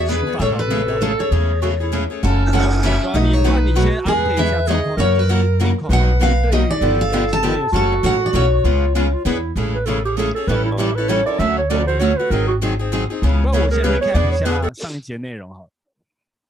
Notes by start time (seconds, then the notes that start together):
Already playing: E2 F#4
0.09 E3 B3 D4 G#4 B4
0.27 B3 D4 G#4
0.39 A1 C#3 E3 G#3 A3 C#4 E4 G#4 A4 C#5
0.59 B4
0.70 C#3 E3 G#3 A3 C#4 E4 G#4 A4
0.88 A3 C#4 G#4
1.01 C#3 E3 G#3 A3 C#4 E4 G#4 A4
1.19 A3 C#4 G#4 C#5
1.31 E2 C#3 E3 G#3 A3 C#4 E4 G#4 A4
1.62 C#3 E3 G#3 A3 C#4 E4 F#4 G#4 A4
1.80 A3 C#4 E4 G#4
1.92 C#3 E3 G#3 A3 C#4 E4 G#4 A4
2.10 A3 C#4 G#4
2.23 F#1 C#3 E3 F#3 A3 C#4 E4 F#4 A4
2.53 C#3 E3 F#3 A3 C#4 E4 F#4 A4 F#5
2.83 C#3 E3 F#3 A3 C#4 E4 F#4 A4 E5
3.14 B1 B2 F#3 A3 D#4 F#4 B4 D#5
3.33 C#5
3.44 B2 F#3 A3 D#4 F#4 B4
3.75 B2 F#3 A3 D#4 F#4 B4
4.05 E2 E3 G#3 B3 D#4 G#4 B4
4.37 E3 G#3 B3 D#4 G#4 E5
4.68 E3 G#3 B3 D#4 G#4 D#5
4.97 F#2 C#3 E3 F#3 A#3 C#4 E4 F#4 A#4 C#5
5.19 B4
5.29 C#3 E3 F#3 A#3 C#4 E4 F#4 A#4
5.60 C#3 E3 F#3 A#3 C#4 E4 F#4 A#4
5.83 A#4
5.89 B1 B2 D#3 F#3 A#3 B3 D#4 F#4 A#4 B4
5.93 F#5
6.20 B2 D#3 F#3 A#3 B3 D#4 F#4 A#4 F5
6.52 B2 D#3 F#3 A#3 B3 D#4 F#4 A#4 D#5
6.71 D5
6.81 G1 D3 F3 B3 D4 G4 A4
7.01 F5
7.12 D3 F3 B3 D4 G4
7.33 A5
7.43 D3 F3 B3 D4 G4
7.72 F#1 C#3 E3 F#3 A3 C#4 E4 F#4 A4
8.03 A1 C#3 E3 F#3 A3 C#4 E4 F#4 A4 F#5
8.26 D5
8.33 B1 C#3 E3 F#3 A3 C#4 E4 F#4 A4 C#5
8.64 C#2 C#3 G#3 B3 F4 G#4
8.95 C#3 G#3 B3 C#4 F4 G#4
9.13 F4
9.25 E2 E3 B3 D4 E4 G#4 B4
9.55 A1 C#3 E3 G#3 A3 C#4 E4 G#4 A4
9.75 B4
9.86 C#3 E3 G#3 A3 C#4 E4 G#4 A4
10.05 A3 C#4 G4 G#4
10.17 C#3 E3 G#3 A3 C#4 E4 G#4 A4
10.35 A3 C#4 G#4 A4
10.47 A1 E3 G3 C#4 E4 A4 B4
10.65 E4
10.78 E3 G3 C#4 E4 G4 A4
10.96 C#4 E4 A4 B4
11.09 E3 G3 C#4 E4 A4 C#5
11.26 C#4 E4 A4 D5
11.39 D2 D3 F#3 A3 C#4 F#4 A4 E5
11.58 C#5
11.69 D3 F#3 A3 C#4 F#4 A4 D5
11.87 A3 C#4 F#4 C5
12.00 D3 F#3 A3 C#4 F#4 A4 C#5
12.17 A3 C#4 F#4 B4
12.30 G#1 D#3 F#3 C4 D#4 G#4 A#4
12.48 F#4
12.62 D#3 F#3 C4 D#4 G#4
12.79 C4 D#4 G#4
12.92 D#3 F#3 C4 D#4 G#4
13.10 C4 D#4 G#4
13.22 C#2 C#3 E3 G#3 B3 C#4 E4 G#4
13.52 C#3 E3 G#3 B3 C#4 E4 G#4 C#5
13.71 B3 C#4 G#4 A#4
13.83 C#3 E3 G#3 B3 C#4 E4 G#4 B4
14.01 B3 C#4 G#4 C#5
14.14 E2 E3 B3 D4 G#4 B4 D5
14.32 C#5
14.44 E3 B3 D4 G#4 B4
14.63 B3 D4 G#4 A4